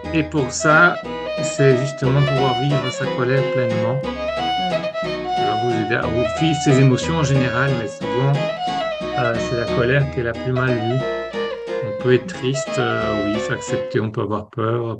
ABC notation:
X:1
M:3/4
L:1/16
Q:"Swing" 1/4=181
K:E
V:1 name="Violin"
z6 e2 (3d2 f2 e2 | B2 d4 e4 z2 | (3B2 =d2 e2 f4 (3e2 d2 c2 | B2 ^B8 z2 |
(3B2 d2 e2 f4 (3e2 d2 e2 | d2 f8 z2 | (3B2 d2 e2 f4 (3e2 d2 c2 | B2 c8 z2 |
B4 (3d2 e2 f2- (3f2 e2 d2- | (3d2 f2 e2 d6 z2 | z6 e2 (3d2 f2 e2- | e4 =d2 ^A2 =c3 z |
z6 e2 (3d2 f2 e2- | e4 =d2 B2 =c3 z |]
V:2 name="Steel-string acoustic guitar"
[E,B,DG]2 z2 [E,B,DG]2 z2 [E,B,DG]2 z2 | [E,B,DG]2 z2 [E,B,DG]2 z2 [E,B,DG]2 z2 | [=D,F,A,=DFB]2 z2 [D,F,A,DFB]2 z2 [D,F,A,DFB]2 z2 | [E,F,^B,FG]2 z2 [E,F,B,FG]2 z2 [E,F,B,FG]2 z2 |
[C,E,B,CG]2 z2 [C,E,B,CG]2 z2 [C,E,B,CG]2 z2 | [B,,F,A,DF]2 z2 [B,,F,A,DF]2 z2 [B,,F,A,DF]2 z2 | [E,B,DG]2 z2 [E,B,DG]2 z2 [E,B,DG]2 z2 | [E,B,=DG]2 z2 [E,B,DG]2 z2 [E,B,DG]2 z2 |
[C,E,A,CG]2 z2 [C,E,A,CG]2 z2 [C,E,A,CG]2 z2 | [B,,F,A,DF]2 z2 [B,,F,A,DF]2 z2 [B,,F,A,DF]2 z2 | [E,B,DG]2 z2 [E,B,DG]2 z2 [E,B,DG]2 z2 | [^E,G,=D^E^A]2 z2 [E,G,DEA]2 z2 [E,G,DEA]2 z2 |
[C,E,A,CG]2 z2 [C,E,A,CG]2 z2 [C,E,A,CG]2 z2 | [=D,A,=CFA]2 z2 [D,A,CFA]2 z2 [D,A,CFA]2 z2 |]
V:3 name="Steel-string acoustic guitar"
[E,G,B,DG]2 z2 [E,G,B,DG]2 z2 [E,G,B,DG]2 z2 | [E,G,B,DG]2 z2 [E,G,B,DG]2 z2 [E,G,B,DG]2 z2 | [=D,F,A,=DFB]2 z2 [D,F,A,DFB]2 z2 [D,F,A,DFB]2 z2 | [E,F,^B,FG]2 z2 [E,F,B,FG]2 z2 [E,F,B,FG]2 z2 |
[C,G,B,EG]2 z2 [C,G,B,EG]2 z2 [C,G,B,EG]2 z2 | [B,,D,F,B,DA]2 z2 [B,,D,F,B,DA]2 z2 [B,,D,F,B,DA]2 z2 | [E,G,B,DG]2 z2 [E,G,B,DG]2 z2 [E,G,B,DG]2 z2 | [E,B,=DGB]2 z2 [E,B,DGB]2 z2 [E,B,DGB]2 z2 |
[E,G,CEA]2 z2 [E,G,CEA]2 z2 [E,G,CEA]2 z2 | [B,,F,A,DFB]2 z2 [B,,F,A,DFB]2 z2 [B,,F,A,DFB]2 z2 | z12 | z12 |
z12 | z12 |]
V:4 name="FM bass" clef=bass
E,,12 | B,,,12 | =D,,12 | G,,,12 |
C,,12 | B,,,12 | E,,12 | E,,12 |
A,,,4 G,,,4 A,,,4 | B,,,4 C,,4 D,,4 | E,,12 | ^A,,,12 |
A,,,12 | =D,,12 |]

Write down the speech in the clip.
Et pour ça, c'est justement pouvoir vivre sa colère pleinement. Hmm. Il va vous aider à vivre ses émotions en général, mais souvent, euh, c'est la colère qui est la plus mal vue. On peut être triste, euh, oui, s'accepter, on peut avoir peur.